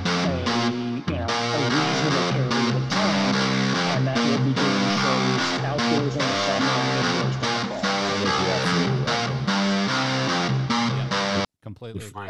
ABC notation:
X:1
M:4/4
L:1/8
Q:1/4=146
K:F
V:1 name="Distorted electric guitar" clef=bass
F,, F,, B,, z2 F,, B,,2 | C,,2 F,, C,, B,, C,, G,,2 | C,,2 F,, C,, B,, C,, G,,2 | C,,2 F,, C,, B,, C,, G,,2 |
C,,2 F,, C,, B,, C,, G,,2 | C,,2 F,, C,, B,, C,, G,,2 | C,,2 F,, C,, B,, C,, G,,2 |]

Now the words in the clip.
a you know a reasonable period of time, and that we'll be doing shows outdoors in the summer and indoors in the fall. I think you're absolutely right, Ben. Yep. Completely agree.